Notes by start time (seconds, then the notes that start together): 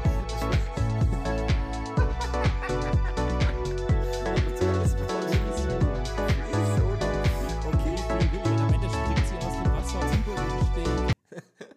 Already playing: F#4 A4 B4 E5 G#5 C#6
0.05 A1 A2 C#4 E4 A4 C#5 E5, kick, closed hi-hat, shaker
0.15 F#5, snare, shaker
0.29 open hi-hat, shaker
0.33 C#4
0.42 A2 C#4 E4 A4 C#5 E5, closed hi-hat, shaker
0.53 kick, snare, clap, closed hi-hat, shaker
0.65 clap
0.76 A2 C#4 E4 A4 C#5 E5 B5, kick, open hi-hat, shaker
0.90 closed hi-hat, shaker
1.01 kick, closed hi-hat, shaker
1.14 E1, shaker
1.25 A1 A2 C#4 E4 A4 C#5 A5, open hi-hat, shaker
1.38 closed hi-hat, shaker
1.49 kick, snare, clap, closed hi-hat, shaker
1.73 open hi-hat, shaker
1.86 closed hi-hat, shaker
1.97 B1 B2 D4 F#4 A4 B4 D5 A5 D6, kick, closed hi-hat, tambourine, shaker
2.09 snare, tambourine
2.21 open hi-hat, tambourine, shaker
2.33 B2 D4 F#4 A4 B4 D5, closed hi-hat, tambourine, shaker
2.45 kick, snare, clap, closed hi-hat, tambourine, shaker
2.50 B4
2.58 tambourine
2.66 F#1 B2 D4 F#4 A4 B4 D5 E5, open hi-hat, tambourine, shaker
2.73 A5
2.82 closed hi-hat, tambourine, shaker
2.93 kick, closed hi-hat, tambourine, shaker
3.05 tambourine, shaker
3.17 B1 B2 D4 F#4 A4 B4 D5, open hi-hat, tambourine, shaker
3.29 B1, closed hi-hat, tambourine, shaker
3.41 kick, snare, clap, closed hi-hat, tambourine, shaker
3.53 tambourine
3.65 F#1 F#5 E6 A6, open hi-hat, tambourine, shaker
3.78 closed hi-hat, tambourine, shaker
3.89 F#1 F#3 E4 F#4 A4 C#5 E5, kick, closed hi-hat, tambourine, shaker
4.02 snare, tambourine
4.13 open hi-hat, tambourine, shaker
4.25 F#3 E4 F#4 A4 C#5 E5, closed hi-hat, tambourine, shaker
4.37 kick, snare, clap, closed hi-hat, tambourine, shaker
4.50 tambourine
4.61 F#2 F#3 E4 F#4 A4 C#5 E5, snare, open hi-hat, tambourine, shaker
4.67 snare, shaker
4.73 snare, closed hi-hat, tambourine, shaker
4.79 snare, shaker
4.85 kick, closed hi-hat, tambourine, shaker
4.97 closed hi-hat, tambourine, shaker
5.08 F#3 E4 F#4 A4 C#5 E5, open hi-hat, tambourine, shaker
5.21 closed hi-hat, tambourine, shaker
5.33 kick, snare, clap, closed hi-hat, tambourine, shaker
5.45 snare, tambourine
5.57 C#2, open hi-hat, tambourine, shaker
5.69 E1, snare, closed hi-hat, tambourine, shaker
5.80 G#1 G#3 D4 F#4 G#4 B4 D5 B5 D6, kick, closed hi-hat, tambourine, shaker
5.94 snare, tambourine
6.05 open hi-hat, tambourine, shaker
6.18 G#3 D4 F#4 G#4 B4 D5, closed hi-hat, tambourine, shaker
6.29 kick, snare, clap, closed hi-hat, tambourine, shaker
6.42 tambourine
6.53 G#2 G#3 D4 F#4 G#4 B4 D5, open hi-hat, tambourine, shaker
6.57 G#5
6.65 closed hi-hat, tambourine, shaker
6.77 kick, closed hi-hat, tambourine, shaker
6.90 tambourine, shaker
7.01 G#1 G#3 D4 F#4 G#4 B4 D5, open hi-hat, tambourine, shaker
7.13 G#1, closed hi-hat, tambourine, shaker
7.24 kick, snare, clap, closed hi-hat, tambourine, shaker
7.38 tambourine
7.49 A1 A4 E5 C#6, open hi-hat, tambourine, shaker
7.62 closed hi-hat, tambourine, shaker
7.73 A1 A2 C#4 E4 A4 C#5 E5, kick, closed hi-hat, tambourine, shaker
7.85 snare, tambourine
7.91 B5
7.97 open hi-hat, tambourine, shaker
8.06 A2 C#4 E4 A4 C#5 E5, closed hi-hat, shaker
8.21 kick, snare, clap, closed hi-hat, tambourine, shaker
8.33 clap, tambourine, shaker
8.44 A2 C#4 E4 A4 C#5 E5 F#5, snare, open hi-hat, tambourine, shaker
8.58 closed hi-hat, tambourine, shaker
8.69 kick, closed hi-hat, tambourine, shaker
8.82 closed hi-hat, tambourine, shaker
8.92 C#2 A2 C#4 E4 A4 C#5 A5, open hi-hat, tambourine, shaker
9.05 C#2, closed hi-hat, tambourine, shaker
9.17 kick, snare, clap, closed hi-hat, tambourine, shaker
9.30 snare, tambourine
9.40 E1, open hi-hat, tambourine, shaker
9.54 snare, closed hi-hat, tambourine, shaker
9.65 B1 B2 D4 F#4 A4 B4 D5 A5 D6, kick, closed hi-hat, tambourine, shaker
9.78 snare, tambourine
9.89 open hi-hat, tambourine, shaker
9.99 B2 D4 F#4 A4 B4 D5, closed hi-hat, tambourine, shaker
10.13 kick, snare, clap, closed hi-hat, tambourine, shaker
10.26 E5, tambourine
10.33 A5
10.37 F#1 B2 D4 F#4 A4 B4 D5, open hi-hat, tambourine, shaker
10.50 closed hi-hat, tambourine, shaker
10.61 kick, closed hi-hat, tambourine, shaker
10.73 tambourine, shaker
10.84 B1 B2 D4 F#4 A4 B4 D5, open hi-hat, tambourine, shaker
10.97 B1, closed hi-hat, tambourine, shaker
11.09 kick, snare, clap, closed hi-hat, tambourine, shaker